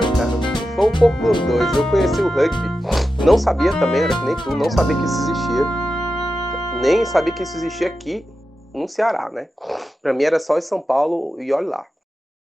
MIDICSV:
0, 0, Header, 1, 6, 480
1, 0, Start_track
1, 0, Key_signature, -5, "minor"
1, 0, Tempo, 397088
1, 160, Time_signature, 3, 2, 24, 8
1, 12271, End_track
2, 0, Start_track
2, 0, Title_t, "Tenor saxophone"
2, 0, Program_c, 0, 66
2, 518, Note_on_c, 0, 60, 69
2, 672, Note_on_c, 0, 58, 56
2, 690, Note_off_c, 0, 60, 0
2, 1146, Note_on_c, 0, 60, 64
2, 1164, Note_off_c, 0, 58, 0
2, 1927, Note_off_c, 0, 60, 0
2, 1934, Note_on_c, 0, 65, 92
2, 2090, Note_on_c, 0, 63, 71
2, 2108, Note_off_c, 0, 65, 0
2, 2568, Note_on_c, 0, 65, 64
2, 2586, Note_off_c, 0, 63, 0
2, 3361, Note_off_c, 0, 65, 0
2, 4336, Note_on_c, 0, 65, 73
2, 4497, Note_on_c, 0, 63, 79
2, 4515, Note_off_c, 0, 65, 0
2, 4825, Note_on_c, 0, 64, 83
2, 4843, Note_off_c, 0, 63, 0
2, 4967, Note_off_c, 0, 64, 0
2, 4976, Note_on_c, 0, 65, 61
2, 5717, Note_off_c, 0, 65, 0
2, 5757, Note_on_c, 0, 65, 78
2, 9714, Note_off_c, 0, 65, 0
2, 12271, End_track
3, 0, Start_track
3, 0, Title_t, "Grand piano"
3, 0, Program_c, 1, 0
3, 10, Note_on_c, 1, 60, 64
3, 11, Note_on_c, 1, 58, 72
3, 21, Note_on_c, 1, 63, 74
3, 24, Note_on_c, 1, 66, 71
3, 32, Note_on_c, 1, 72, 83
3, 610, Note_off_c, 1, 60, 0
3, 611, Note_off_c, 1, 58, 0
3, 616, Note_off_c, 1, 63, 0
3, 618, Note_off_c, 1, 66, 0
3, 622, Note_off_c, 1, 72, 0
3, 1437, Note_on_c, 1, 57, 64
3, 1447, Note_on_c, 1, 60, 57
3, 1458, Note_on_c, 1, 63, 54
3, 1462, Note_on_c, 1, 65, 71
3, 2043, Note_off_c, 1, 57, 0
3, 2048, Note_off_c, 1, 60, 0
3, 2053, Note_off_c, 1, 63, 0
3, 2055, Note_off_c, 1, 65, 0
3, 2399, Note_on_c, 1, 57, 73
3, 2403, Note_on_c, 1, 60, 62
3, 2419, Note_on_c, 1, 63, 67
3, 2422, Note_on_c, 1, 65, 74
3, 2540, Note_off_c, 1, 57, 0
3, 2542, Note_off_c, 1, 60, 0
3, 2549, Note_off_c, 1, 63, 0
3, 2551, Note_off_c, 1, 65, 0
3, 3851, Note_on_c, 1, 56, 69
3, 3859, Note_on_c, 1, 60, 60
3, 3865, Note_on_c, 1, 61, 59
3, 3876, Note_on_c, 1, 65, 70
3, 3985, Note_off_c, 1, 56, 0
3, 3989, Note_off_c, 1, 60, 0
3, 3992, Note_off_c, 1, 61, 0
3, 3997, Note_off_c, 1, 65, 0
3, 5699, Note_on_c, 1, 46, 57
3, 5735, Note_on_c, 1, 53, 52
3, 5773, Note_on_c, 1, 56, 54
3, 5805, Note_on_c, 1, 60, 51
3, 5852, Note_on_c, 1, 61, 62
3, 10579, Note_off_c, 1, 46, 0
3, 10598, Note_off_c, 1, 53, 0
3, 10617, Note_off_c, 1, 56, 0
3, 10633, Note_off_c, 1, 60, 0
3, 10656, Note_off_c, 1, 61, 0
3, 12271, End_track
4, 0, Start_track
4, 0, Title_t, "Upright bass"
4, 0, Program_c, 2, 32
4, 6, Note_on_c, 2, 34, 57
4, 151, Note_off_c, 2, 34, 0
4, 170, Note_on_c, 2, 36, 70
4, 629, Note_off_c, 2, 36, 0
4, 649, Note_on_c, 2, 37, 88
4, 1108, Note_off_c, 2, 37, 0
4, 1128, Note_on_c, 2, 39, 88
4, 1286, Note_off_c, 2, 39, 0
4, 1286, Note_on_c, 2, 36, 50
4, 1441, Note_off_c, 2, 36, 0
4, 1457, Note_on_c, 2, 34, 52
4, 1596, Note_off_c, 2, 34, 0
4, 1601, Note_on_c, 2, 41, 70
4, 1764, Note_off_c, 2, 41, 0
4, 1764, Note_on_c, 2, 39, 48
4, 1919, Note_off_c, 2, 39, 0
4, 1927, Note_on_c, 2, 36, 56
4, 2070, Note_off_c, 2, 36, 0
4, 2086, Note_on_c, 2, 36, 86
4, 2545, Note_off_c, 2, 36, 0
4, 2562, Note_on_c, 2, 33, 74
4, 3023, Note_off_c, 2, 33, 0
4, 3043, Note_on_c, 2, 34, 72
4, 3503, Note_off_c, 2, 34, 0
4, 3516, Note_on_c, 2, 36, 78
4, 3980, Note_off_c, 2, 36, 0
4, 3997, Note_on_c, 2, 37, 87
4, 4460, Note_off_c, 2, 37, 0
4, 4479, Note_on_c, 2, 41, 71
4, 4941, Note_off_c, 2, 41, 0
4, 4953, Note_on_c, 2, 46, 83
4, 5252, Note_off_c, 2, 46, 0
4, 5426, Note_on_c, 2, 45, 75
4, 5741, Note_off_c, 2, 45, 0
4, 5755, Note_on_c, 2, 34, 69
4, 10560, Note_off_c, 2, 34, 0
4, 12271, End_track
5, 0, Start_track
5, 0, Title_t, "Muted upright bass strokes"
5, 5278, Note_on_c, 9, 29, 36
5, 5399, Note_off_c, 9, 29, 0
5, 12271, End_track
6, 0, Start_track
6, 0, Title_t, "Drums"
6, 16, Note_on_c, 9, 38, 87
6, 136, Note_off_c, 9, 38, 0
6, 173, Note_on_c, 9, 36, 65
6, 175, Note_on_c, 9, 25, 46
6, 175, Note_on_c, 9, 38, 38
6, 175, Note_on_c, 9, 49, 66
6, 294, Note_off_c, 9, 36, 0
6, 296, Note_off_c, 9, 38, 0
6, 296, Note_off_c, 9, 49, 0
6, 342, Note_on_c, 9, 38, 28
6, 462, Note_off_c, 9, 38, 0
6, 498, Note_on_c, 9, 38, 39
6, 619, Note_off_c, 9, 38, 0
6, 653, Note_on_c, 9, 36, 25
6, 657, Note_on_c, 9, 44, 60
6, 659, Note_on_c, 9, 38, 54
6, 774, Note_off_c, 9, 36, 0
6, 778, Note_off_c, 9, 44, 0
6, 780, Note_off_c, 9, 38, 0
6, 976, Note_on_c, 9, 38, 36
6, 1097, Note_off_c, 9, 38, 0
6, 1131, Note_on_c, 9, 36, 16
6, 1131, Note_on_c, 9, 38, 39
6, 1252, Note_off_c, 9, 36, 0
6, 1252, Note_off_c, 9, 38, 0
6, 1606, Note_off_c, 9, 25, 0
6, 1606, Note_on_c, 9, 25, 43
6, 1606, Note_on_c, 9, 38, 40
6, 1608, Note_on_c, 9, 36, 19
6, 1727, Note_off_c, 9, 38, 0
6, 1729, Note_off_c, 9, 36, 0
6, 2087, Note_on_c, 9, 36, 22
6, 2089, Note_on_c, 9, 44, 54
6, 2091, Note_on_c, 9, 38, 58
6, 2208, Note_off_c, 9, 36, 0
6, 2210, Note_off_c, 9, 44, 0
6, 2212, Note_off_c, 9, 38, 0
6, 2415, Note_on_c, 9, 38, 30
6, 2536, Note_off_c, 9, 38, 0
6, 2567, Note_on_c, 9, 36, 22
6, 2574, Note_on_c, 9, 38, 39
6, 2687, Note_off_c, 9, 36, 0
6, 2695, Note_off_c, 9, 38, 0
6, 3043, Note_on_c, 9, 36, 22
6, 3044, Note_off_c, 9, 25, 0
6, 3044, Note_on_c, 9, 25, 46
6, 3044, Note_on_c, 9, 38, 37
6, 3164, Note_off_c, 9, 36, 0
6, 3165, Note_off_c, 9, 38, 0
6, 3522, Note_on_c, 9, 44, 49
6, 3523, Note_on_c, 9, 36, 17
6, 3525, Note_on_c, 9, 38, 54
6, 3643, Note_off_c, 9, 44, 0
6, 3644, Note_off_c, 9, 36, 0
6, 3646, Note_off_c, 9, 38, 0
6, 3850, Note_on_c, 9, 38, 30
6, 3971, Note_off_c, 9, 38, 0
6, 4001, Note_on_c, 9, 36, 24
6, 4004, Note_on_c, 9, 38, 36
6, 4122, Note_off_c, 9, 36, 0
6, 4125, Note_off_c, 9, 38, 0
6, 4480, Note_on_c, 9, 36, 21
6, 4482, Note_off_c, 9, 25, 0
6, 4482, Note_on_c, 9, 25, 42
6, 4482, Note_on_c, 9, 38, 37
6, 4601, Note_off_c, 9, 36, 0
6, 4603, Note_off_c, 9, 38, 0
6, 4953, Note_on_c, 9, 44, 57
6, 4955, Note_on_c, 9, 38, 59
6, 4959, Note_on_c, 9, 36, 21
6, 5074, Note_off_c, 9, 44, 0
6, 5076, Note_off_c, 9, 38, 0
6, 5079, Note_off_c, 9, 36, 0
6, 5286, Note_on_c, 9, 38, 33
6, 5407, Note_off_c, 9, 38, 0
6, 5444, Note_on_c, 9, 48, 36
6, 5565, Note_off_c, 9, 48, 0
6, 5604, Note_on_c, 9, 48, 49
6, 5724, Note_off_c, 9, 48, 0
6, 5759, Note_off_c, 9, 25, 0
6, 5761, Note_on_c, 9, 36, 54
6, 5767, Note_on_c, 9, 49, 56
6, 5881, Note_off_c, 9, 36, 0
6, 5888, Note_off_c, 9, 49, 0
6, 12271, End_track
0, 0, End_of_file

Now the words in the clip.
Ah, cara, foi um pouco dos dois. Eu conheci o rugby, não sabia também, era que nem tu, não sabia que isso existia. Nem sabia que isso existia aqui no Ceará, né? Pra mim era só em São Paulo e olha lá.